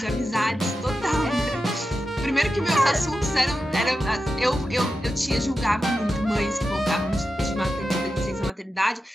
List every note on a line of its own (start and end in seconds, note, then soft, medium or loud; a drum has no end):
0.00 0.11 G#2 medium
0.08 0.27 G#3 loud
0.08 0.27 C#4 loud
0.08 0.27 F4 loud
0.08 0.27 C5 loud
0.08 kick medium
0.08 closed hi-hat medium
0.08 tambourine soft
0.34 0.43 C3 medium
0.34 0.53 G#3 medium
0.34 0.53 C#4 medium
0.34 0.54 F4 medium
0.34 0.54 C5 loud
0.34 closed hi-hat medium
0.34 tambourine soft
0.47 0.57 G2 medium
0.60 0.79 G#2 medium
0.60 0.80 G#3 medium
0.60 0.74 C#4 medium
0.60 0.80 C#4 medium
0.60 0.75 F4 medium
0.60 0.80 F4 medium
0.60 0.80 C5 loud
0.60 0.75 C5 medium
0.60 snare loud
0.60 clap medium
0.60 closed hi-hat medium
0.60 tambourine loud
0.75 snare soft
0.86 1.05 A2 medium
0.86 1.06 G#3 medium
0.86 1.06 C#4 medium
0.86 1.06 F4 medium
0.86 1.00 G#4 medium
0.86 1.06 C5 medium
0.86 kick medium
0.86 open hi-hat soft
0.86 tambourine medium
1.02 1.31 A#4 loud
1.13 1.32 A#2 loud
1.13 1.32 G#3 medium
1.13 1.32 D4 medium
1.13 1.32 F4 medium
1.13 1.32 A#4 loud
1.13 kick medium
1.13 closed hi-hat medium
1.13 tambourine medium
1.29 1.57 D5 loud
1.38 1.58 G#3 medium
1.38 1.58 D4 medium
1.38 1.58 F4 medium
1.38 1.58 A#4 medium
1.38 kick medium
1.38 closed hi-hat medium
1.38 tambourine medium
1.52 1.81 A#2 loud
1.52 1.66 F4 medium
1.64 1.84 G#3 medium
1.64 1.84 D4 medium
1.64 1.84 F4 medium
1.64 1.79 F4 medium
1.64 1.79 G#4 medium
1.64 1.73 G#4 loud
1.64 1.84 A#4 medium
1.64 1.79 D5 loud
1.64 snare loud
1.64 clap medium
1.64 closed hi-hat medium
1.64 tambourine medium
1.80 2.03 A#4 medium
1.91 2.19 G#2 medium
1.91 2.10 G#3 medium
1.91 2.10 D4 medium
1.91 2.10 F4 medium
1.91 2.10 A#4 medium
1.91 kick medium
1.91 closed hi-hat medium
1.91 tambourine soft
2.06 2.33 A#4 medium
2.17 2.36 G#3 medium
2.17 2.37 D4 medium
2.17 2.37 F4 medium
2.17 2.37 A#4 medium
2.17 kick medium
2.17 closed hi-hat medium
2.32 2.61 G#4 medium
2.42 2.53 G2 medium
2.42 2.62 G#3 medium
2.42 2.63 D4 medium
2.42 2.63 F4 medium
2.42 2.63 A#4 medium
2.42 kick medium
2.42 closed hi-hat medium
2.42 tambourine soft
2.56 2.66 G#2 medium
2.56 2.75 A#4 medium
2.68 2.89 A#2 loud
2.68 2.89 G#3 medium
2.68 2.88 D4 medium
2.68 2.83 F4 medium
2.68 2.89 F4 medium
2.68 2.84 G#4 medium
2.68 2.89 A#4 medium
2.68 2.84 D5 medium
2.68 snare loud
2.68 clap medium
2.68 closed hi-hat loud
2.68 tambourine loud
2.73 3.01 G#4 medium
2.95 3.14 D2 medium
2.95 3.15 G#3 medium
2.95 3.15 D4 medium
2.95 3.15 F4 medium
2.95 3.15 A#4 medium
2.95 kick medium
2.95 closed hi-hat medium
2.95 tambourine soft
3.00 3.11 F4 medium
3.11 3.27 G#4 medium
3.21 3.41 D#2 loud
3.21 3.41 G3 loud
3.21 3.41 C#4 medium
3.21 3.41 D#4 medium
3.21 3.41 A#4 loud
3.21 kick medium
3.21 closed hi-hat medium
3.21 tambourine medium
3.26 3.41 G4 medium
3.39 3.54 F4 medium
3.47 3.67 G3 medium
3.47 3.67 C#4 medium
3.47 3.67 D#4 medium
3.47 3.68 A#4 medium
3.47 kick medium
3.47 closed hi-hat medium
3.47 tambourine soft
3.52 3.80 D#4 medium
3.61 3.89 D#2 loud
3.73 3.93 G3 medium
3.73 3.93 C#4 medium
3.73 3.88 D#4 medium
3.73 3.93 D#4 medium
3.73 3.88 G4 medium
3.73 3.93 A#4 medium
3.73 3.88 C#5 medium
3.73 snare loud
3.73 clap medium
3.73 closed hi-hat medium
3.73 tambourine medium
3.79 3.88 F4 medium
3.89 4.62 G4 medium
4.00 4.19 C#2 medium
4.00 4.19 G3 medium
4.00 4.19 C#4 medium
4.00 4.19 D#4 medium
4.00 4.20 A#4 medium
4.00 kick medium
4.00 closed hi-hat medium
4.00 tambourine soft
4.26 4.45 G3 medium
4.26 4.45 C#4 medium
4.26 4.46 D#4 medium
4.26 4.45 A#4 loud
4.26 kick medium
4.26 closed hi-hat medium
4.26 tambourine soft
4.39 4.49 F2 medium
4.52 4.62 D#2 medium
4.52 4.71 G3 medium
4.52 4.71 C#4 medium
4.52 4.71 D#4 medium
4.52 4.72 F4 loud
4.52 kick medium
4.52 closed hi-hat medium
4.52 tambourine soft
4.66 4.85 G2 medium
4.78 4.98 G3 medium
4.78 4.98 C#4 medium
4.78 4.92 D#4 medium
4.78 4.98 D#4 medium
4.78 4.92 G4 medium
4.78 4.98 A#4 loud
4.78 4.93 C#5 medium
4.78 snare loud
4.78 clap medium
4.78 closed hi-hat medium
4.78 tambourine medium
4.92 5.01 D#2 medium
5.04 5.23 D2 medium
5.04 5.24 G3 medium
5.04 5.24 C#4 medium
5.04 5.24 D#4 medium
5.04 5.24 A#4 medium
5.04 kick medium
5.04 closed hi-hat medium
5.04 tambourine soft
5.30 5.50 D#2 loud
5.30 5.50 G3 loud
5.30 5.50 C#4 loud
5.30 5.50 D#4 loud
5.30 5.50 A#4 loud
5.30 kick medium
5.30 closed hi-hat medium
5.30 tambourine medium
5.56 5.76 G3 medium
5.56 5.76 C#4 medium
5.56 5.76 D#4 medium
5.56 5.76 A#4 medium
5.56 kick medium
5.56 closed hi-hat medium
5.56 tambourine medium
5.70 5.99 D#2 loud
5.82 6.02 G3 medium
5.82 6.02 C#4 medium
5.82 6.02 D#4 medium
5.82 5.97 D#4 medium
5.82 5.97 G4 loud
5.82 6.02 A#4 medium
5.82 5.97 C#5 loud
5.82 5.99 G5 loud
5.82 snare loud
5.82 clap medium
5.82 closed hi-hat medium
5.82 tambourine medium
5.98 6.10 D#5 medium
6.09 6.37 C#2 medium
6.09 6.28 G3 medium
6.09 6.28 C#4 medium
6.09 6.28 D#4 medium
6.09 6.28 A#4 medium
6.09 6.27 C#5 medium
6.09 kick medium
6.09 closed hi-hat medium
6.09 tambourine soft
6.25 6.41 F5 loud
6.35 6.54 G3 medium
6.35 6.54 C#4 medium
6.35 6.54 D#4 medium
6.35 6.54 A#4 loud
6.35 kick medium
6.35 closed hi-hat medium
6.35 tambourine soft
6.39 6.63 C#5 medium
6.60 6.70 C2 medium
6.60 6.80 G3 medium
6.60 6.80 C#4 medium
6.60 6.80 D#4 medium
6.60 6.80 A#4 medium
6.60 7.09 D#5 loud
6.60 kick medium
6.60 closed hi-hat medium
6.60 tambourine medium
6.74 6.83 C#2 medium
6.86 7.06 G3 medium
6.86 7.06 C#4 medium
6.86 7.06 D#4 medium
6.86 7.01 D#4 medium
6.86 7.02 G4 medium
6.86 7.06 A#4 medium
6.86 7.02 C#5 medium
6.86 snare loud
6.86 clap loud
6.86 closed hi-hat medium
6.86 tambourine loud
7.00 7.09 D#2 soft
7.07 7.19 E5 medium
7.12 7.32 D#2 medium
7.12 7.32 G3 medium
7.12 7.32 C#4 medium
7.12 7.32 D#4 medium
7.12 7.32 C#5 medium
7.12 kick medium
7.12 closed hi-hat medium
7.12 tambourine soft
7.17 7.54 F5 loud
7.38 7.58 C#2 loud
7.38 7.58 G#3 loud
7.38 7.58 C#4 medium
7.38 7.58 F4 medium
7.38 7.58 C5 loud
7.38 kick medium
7.38 closed hi-hat medium
7.38 tambourine medium
7.56 7.82 C#5 medium
7.64 7.84 G#3 medium
7.64 7.84 C#4 medium
7.64 7.84 F4 medium
7.64 7.84 C5 medium
7.64 kick medium
7.64 closed hi-hat medium
7.64 tambourine medium
7.78 8.06 C#2 loud
7.78 8.05 C5 medium
7.90 8.10 G#3 medium
7.90 8.10 C#4 medium
7.90 8.05 C#4 medium
7.90 8.10 F4 medium
7.90 8.05 F4 medium
7.90 8.10 G#4 medium
7.90 8.06 C5 medium
7.90 snare loud
7.90 clap medium
7.90 closed hi-hat medium
7.90 tambourine medium
8.09 8.34 C5 medium
8.16 8.46 C2 medium
8.16 8.36 G#3 medium
8.16 8.36 C#4 medium
8.16 8.36 F4 medium
8.16 8.36 C5 medium
8.16 kick medium
8.16 closed hi-hat medium
8.16 tambourine soft
8.32 8.50 A#4 medium
8.43 8.50 G#3 medium
8.43 8.50 C#4 medium
8.43 8.50 F4 medium
8.43 8.50 C5 loud
8.43 kick medium
8.43 closed hi-hat medium
8.43 tambourine soft